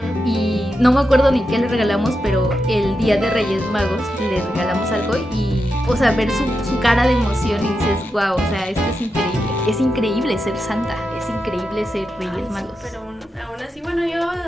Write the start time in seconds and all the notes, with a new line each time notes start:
Already playing: F2 D3 G#3 A3 B3 E4
0.14 F3 G3 C4 G4, high conga
0.33 G3 C4 G4, high conga
0.52 F3 G3 C4 G4, high conga
0.71 C2 F4, high conga
0.90 C4, muted nylon-string guitar stroke, high conga
1.11 A3, high conga
1.28 F3 G3 C4 G4, high conga
1.47 G3 C4 D4 G4, high conga
1.67 B2 D3 G#3 B3 E4, high conga
1.87 D3 G#3 B3 E4, high conga
2.06 D3 G#3 B3 D4 E4, high conga
2.25 B1 B4, high conga
2.44 muted nylon-string guitar stroke, high conga, low conga
2.64 D4, high conga, low conga
2.82 A1 D3 G#3 B3 E4, high conga
3.02 D3 G#3 B3 C4 E4, high conga
3.21 E3 G3 C4 E4 C5 E5, high conga, long guiro
3.40 G3 C4 E4 A4 C5, high conga
3.59 E3 G3 C4 E4 A4 C5, high conga, short guiro
3.78 E2 G4 B4, high conga, short guiro
3.97 E4 A4, muted nylon-string guitar stroke, high conga, long guiro
4.17 C4 G4 B4, high conga
4.35 E2 E3 G3 C4 E4 A4, high conga, short guiro
4.54 G3 C4 D4 E4 B4 E5, high conga, short guiro
4.73 B2 D3 G#3 B3 E4, high conga, long guiro
4.92 D3 G#3 B3 E4, high conga
5.12 D3 G#3 B3 D4 E4, high conga, short guiro
5.31 B1 B4, high conga, short guiro
5.50 muted nylon-string guitar stroke, high conga, low conga, long guiro
5.70 D4, high conga
5.89 F1 D3 G#3 B3 E4, high conga, short guiro
6.08 D3 G#3 A3 B3 E4, high conga, short guiro
6.27 F3 G3 C4 G4 A4 C5, high conga, long guiro
6.46 G3 C4 F4 G4 A4, high conga
6.65 F3 G3 C4 F4 G4 A4, high conga, short guiro
6.84 C2 F4 G4 B4, high conga, short guiro
7.03 C4 G4 B4, muted nylon-string guitar stroke, high conga, long guiro
7.23 A3 F4 A4, high conga
7.42 E2 F3 G3 C4 G4, high conga, short guiro
7.61 G3 C4 D4 E4 G4 G#4, high conga, short guiro
7.80 E2 E3 G#3 B3 D4 E4 G#4, high conga, long guiro
8.37 E2 E3 G#3 B3 D4 E4 G#4, high conga, long guiro
8.76 E2 E3 G#3 B3 D4 E4 G#4, high conga, long guiro
9.15 E2 E3 G#3 B3 D4 E4 G#4, high conga, long guiro
9.34 A1 A2 E3 G3 A3 C4 E4 G4 C5, low conga, long guiro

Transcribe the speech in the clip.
Y no me acuerdo ni qué le regalamos, pero el día de Reyes Magos le regalamos algo y, o sea, ver su, su cara de emoción y dices, wow, o sea, esto es increíble. Es increíble ser santa, es increíble ser Reyes Ay, sí, pero aún, aún así, bueno, yo